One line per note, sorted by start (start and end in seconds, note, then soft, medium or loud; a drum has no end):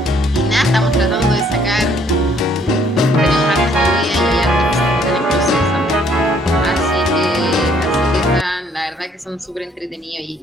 0.05 0.34 C#2 loud
0.05 0.25 D#3 medium
0.05 0.25 G#3 medium
0.05 0.25 C#4 medium
0.05 0.25 F#4 medium
0.05 hi-hat pedal medium
0.05 ride medium
0.24 ride medium
0.34 0.62 G#1 medium
0.34 0.54 G#2 medium
0.34 0.90 F#3 medium
0.34 0.54 F#3 medium
0.34 0.90 C4 soft
0.34 0.55 C4 medium
0.34 0.91 E4 soft
0.34 0.55 E4 medium
0.34 ride medium
0.63 0.91 B1 loud
0.63 0.83 G#2 medium
0.63 0.83 F#3 medium
0.63 0.84 C4 medium
0.63 hi-hat pedal medium
0.63 ride medium
0.67 0.84 E4 medium
0.82 0.93 D5 medium
0.92 1.08 C#2 medium
0.92 1.12 C#3 medium
0.92 1.37 F3 medium
0.92 1.13 G#3 medium
0.92 1.38 A#3 soft
0.92 1.38 D#4 medium
0.92 1.11 C#5 medium
0.92 ride medium
0.96 1.13 A#3 medium
0.96 1.14 F4 medium
1.09 1.22 F5 medium
1.09 muted upright bass stroke soft
1.20 1.36 C2 loud
1.20 1.41 C#3 medium
1.20 1.41 G#3 medium
1.20 1.41 A#3 medium
1.20 1.42 F4 medium
1.20 1.40 G#5 loud
1.20 hi-hat pedal medium
1.20 ride medium
1.37 1.51 F#5 medium
1.37 muted upright bass stroke soft
1.37 ride medium
1.50 1.78 A#1 medium
1.50 1.70 A#2 medium
1.50 1.95 G#3 medium
1.50 1.70 G#3 medium
1.50 1.96 C4 soft
1.50 1.96 D4 medium
1.50 1.71 D4 soft
1.50 1.63 F5 medium
1.50 ride medium
1.54 1.71 F4 medium
1.79 2.07 D2 loud
1.79 1.99 A#2 medium
1.79 2.00 G#3 medium
1.79 2.00 D4 medium
1.79 2.00 F4 medium
1.79 hi-hat pedal medium
1.79 ride medium
1.97 ride medium
2.07 2.18 D#2 medium
2.07 2.28 D#3 medium
2.07 2.30 F#3 medium
2.07 2.31 C#4 medium
2.07 2.28 C#4 medium
2.07 2.31 F4 medium
2.07 2.29 F#4 medium
2.07 ride medium
2.12 2.29 A#4 medium
2.18 2.26 C#2 medium
2.27 2.36 A#1 medium
2.37 2.66 F#2 loud
2.37 2.57 D#3 medium
2.37 2.58 C#4 medium
2.37 2.58 F#4 loud
2.37 2.58 A#4 loud
2.37 hi-hat pedal medium
2.37 ride medium
2.56 ride medium
2.66 2.95 G#2 medium
2.66 2.86 G#3 medium
2.66 3.23 A#3 soft
2.66 3.24 C4 soft
2.66 2.87 D#4 medium
2.66 3.24 F#4 medium
2.66 2.87 F#4 medium
2.66 2.87 C5 medium
2.66 snare medium
2.96 3.25 C3 loud
2.96 3.16 G#3 medium
2.96 3.16 D#4 medium
2.96 3.16 F#4 medium
2.96 3.16 C5 medium
2.96 snare loud
2.96 hi-hat pedal medium
3.14 3.53 G#3 medium
3.14 3.53 A#3 medium
3.14 3.53 C#4 medium
3.14 3.52 D#4 medium
3.14 3.53 G#4 loud
3.14 3.53 A#4 medium
3.14 3.53 D#5 loud
3.14 mid tom medium
3.26 3.54 C#3 medium
3.26 3.45 C#3 soft
3.26 4.42 C#3 medium
3.26 4.42 G#3 medium
3.26 3.45 G#3 soft
3.26 4.42 A#3 medium
3.26 3.45 A#3 medium
3.26 5.57 F4 medium
3.26 3.46 F4 medium
3.26 kick medium
3.26 crash loud
3.54 3.83 C#2 medium
3.54 3.74 C#3 medium
3.54 3.74 G#3 medium
3.54 3.63 G#3 medium
3.54 3.63 A#3 medium
3.54 3.74 A#3 medium
3.54 3.64 C#4 loud
3.54 3.64 F4 medium
3.54 3.75 F4 medium
3.54 3.64 G#4 medium
3.54 3.65 A#4 medium
3.54 3.64 F5 loud
3.54 hi-hat pedal medium
3.54 ride medium
3.73 4.00 A#2 medium
3.73 4.00 F3 medium
3.73 4.00 G#3 medium
3.73 4.01 F4 loud
3.73 4.01 A#4 loud
3.73 4.00 C#5 loud
3.73 4.01 G#5 loud
3.73 ride medium
3.83 4.12 F2 medium
3.83 4.03 C#3 medium
3.83 4.03 G#3 soft
3.83 4.04 A#3 medium
3.83 4.04 F4 medium
3.83 ride medium
4.02 snare medium
4.13 4.41 D#2 loud
4.13 4.41 A#2 medium
4.13 4.32 C#3 medium
4.13 4.41 F3 medium
4.13 4.33 G#3 medium
4.13 4.41 A#3 medium
4.13 4.33 A#3 medium
4.13 4.33 F4 medium
4.13 4.42 G#4 medium
4.13 4.42 C#5 medium
4.13 4.42 F5 loud
4.13 4.42 A#5 loud
4.13 hi-hat pedal medium
4.13 ride medium
4.31 kick medium
4.31 ride medium
4.42 4.70 C#2 loud
4.42 4.71 B2 medium
4.42 4.61 C#3 soft
4.42 5.59 D3 medium
4.42 4.62 F3 medium
4.42 4.71 F3 loud
4.42 4.71 G#3 loud
4.42 5.59 B3 medium
4.42 4.62 B3 medium
4.42 5.59 C#4 medium
4.42 4.62 D4 medium
4.42 4.72 F4 medium
4.42 4.72 B4 medium
4.42 4.72 D5 loud
4.42 4.71 G#5 loud
4.42 ride medium
4.71 5.00 B1 loud
4.71 5.00 B2 loud
4.71 4.91 C#3 medium
4.71 4.91 F3 medium
4.71 5.00 F3 medium
4.71 5.00 G#3 medium
4.71 4.91 B3 medium
4.71 4.91 D4 medium
4.71 hi-hat pedal medium
4.71 ride medium
4.75 5.01 F4 medium
4.75 5.01 B4 medium
4.75 5.01 D5 loud
4.75 5.01 G#5 loud
5.01 5.17 C#2 medium
5.01 5.20 C#3 soft
5.01 5.20 F3 medium
5.01 5.18 F3 medium
5.01 5.18 G#3 medium
5.01 5.20 B3 medium
5.01 5.19 B3 medium
5.01 5.18 C#4 loud
5.01 5.21 D4 medium
5.01 5.19 F4 medium
5.01 5.19 G#4 medium
5.01 5.19 C#5 loud
5.01 ride medium
5.18 5.48 G#3 medium
5.18 5.48 B3 medium
5.18 5.49 B3 medium
5.18 5.48 D4 medium
5.18 5.49 F4 medium
5.18 5.49 G#4 loud
5.18 5.49 D5 loud
5.18 muted upright bass stroke soft
5.30 5.40 D2 loud
5.30 5.49 C#3 medium
5.30 5.50 F3 medium
5.30 5.50 B3 medium
5.30 5.50 D4 medium
5.30 hi-hat pedal medium
5.30 ride medium
5.40 5.49 C#2 medium
5.48 5.59 B1 medium
5.48 5.86 E3 medium
5.48 5.86 A3 medium
5.48 5.88 A3 medium
5.48 5.86 C#4 medium
5.48 5.87 E4 medium
5.48 5.88 G#4 medium
5.48 5.87 C#5 loud
5.48 snare loud
5.48 ride medium
5.59 5.88 F#2 medium
5.59 6.76 E3 medium
5.59 5.78 F#3 medium
5.59 6.75 G#3 medium
5.59 6.75 A3 medium
5.59 5.79 A3 medium
5.59 5.79 E4 medium
5.59 6.75 F#4 medium
5.59 5.79 G#4 medium
5.88 6.17 D2 loud
5.88 6.08 F#3 medium
5.88 6.08 A3 medium
5.88 5.99 B3 medium
5.88 5.97 D#4 medium
5.88 6.08 E4 medium
5.88 6.08 G#4 medium
5.88 5.99 G#4 medium
5.88 5.99 D#5 loud
5.88 hi-hat pedal medium
5.88 ride medium
5.92 5.99 E4 medium
6.06 6.34 A3 medium
6.06 6.34 C#4 medium
6.06 6.35 C#4 medium
6.06 6.34 E4 medium
6.06 6.35 G#4 loud
6.06 6.36 A4 loud
6.06 6.35 E5 loud
6.06 ride medium
6.17 6.45 C#2 medium
6.17 6.37 F#3 soft
6.17 6.37 A3 medium
6.17 6.37 E4 medium
6.17 6.38 G#4 medium
6.46 6.56 E2 loud
6.46 6.66 F#3 medium
6.46 6.66 A3 medium
6.46 6.76 A3 medium
6.46 6.75 C#4 medium
6.46 6.67 E4 medium
6.46 6.76 F#4 medium
6.46 6.67 G#4 medium
6.46 hi-hat pedal medium
6.46 ride medium
6.51 6.77 E4 medium
6.51 6.76 A4 medium
6.51 6.77 C#5 medium
6.51 6.76 F#5 medium
6.56 6.65 C#2 medium
6.64 6.75 A1 medium
6.64 ride medium
6.76 7.04 D#2 loud
6.76 7.35 C#3 medium
6.76 6.95 D#3 soft
6.76 7.93 F#3 medium
6.76 7.06 F#3 medium
6.76 8.42 A#3 medium
6.76 6.95 A#3 medium
6.76 7.06 A#3 medium
6.76 6.96 C#4 medium
6.76 7.07 C#4 medium
6.76 7.34 D#4 medium
6.76 7.06 D#4 medium
6.76 6.96 F#4 medium
6.76 ride medium
6.80 7.07 F#4 medium
6.80 7.07 A#4 medium
6.80 7.07 D#5 loud
7.05 7.34 F#2 loud
7.05 7.24 D#3 medium
7.05 7.34 F#3 medium
7.05 7.24 A#3 medium
7.05 7.34 A#3 medium
7.05 7.25 C#4 medium
7.05 7.34 D#4 medium
7.05 7.25 F#4 medium
7.05 hi-hat pedal medium
7.05 ride medium
7.09 7.35 C#4 loud
7.09 7.35 F#4 medium
7.09 7.35 A#4 medium
7.09 7.35 D#5 loud
7.23 ride medium
7.34 7.44 G#2 medium
7.34 7.54 G#2 soft
7.34 7.92 C3 medium
7.34 7.53 D#3 medium
7.34 7.54 F#3 soft
7.34 7.53 F#3 medium
7.34 7.53 A#3 medium
7.34 7.54 C4 medium
7.34 7.92 F4 medium
7.34 7.55 F4 medium
7.34 ride medium
7.39 7.54 F#3 medium
7.39 7.54 C4 medium
7.39 7.54 D#4 medium
7.39 7.54 A#4 medium
7.44 7.53 F#2 medium
7.52 7.62 D#2 medium
7.52 7.80 D#3 medium
7.52 7.80 F#3 medium
7.52 7.81 A#3 medium
7.52 7.80 C4 medium
7.52 7.81 D#4 medium
7.52 7.81 F#4 medium
7.52 7.81 C5 medium
7.52 snare loud
7.52 ride medium
7.62 7.91 D#2 loud
7.62 7.83 G#2 medium
7.62 7.83 F#3 medium
7.62 hi-hat pedal medium
7.66 7.84 C4 medium
7.66 7.84 F4 medium
7.82 8.20 G#3 medium
7.82 8.20 A#3 medium
7.82 8.21 A#3 medium
7.82 8.20 D#4 medium
7.82 8.21 F4 medium
7.82 8.21 G#4 medium
7.82 8.21 D#5 loud
7.82 ride medium
7.92 8.21 C#2 loud
7.92 8.12 C#3 soft
7.92 8.42 C#3 medium
7.92 8.42 F3 medium
7.92 8.12 A#3 soft
7.92 8.42 D#4 medium
7.92 8.12 D#4 medium
7.92 8.13 F4 medium
7.92 ride medium
8.03 snare soft
8.13 snare medium
8.21 8.42 C2 loud
8.21 8.41 C#3 medium
8.21 8.39 G#3 medium
8.21 8.39 A#3 medium
8.21 8.42 A#3 medium
8.21 8.42 D#4 medium
8.21 8.40 D#4 medium
8.21 8.39 F4 medium
8.21 8.42 F4 medium
8.21 8.40 G#4 medium
8.21 8.39 A#4 medium
8.21 8.40 F5 loud
8.21 hi-hat pedal medium
8.21 ride medium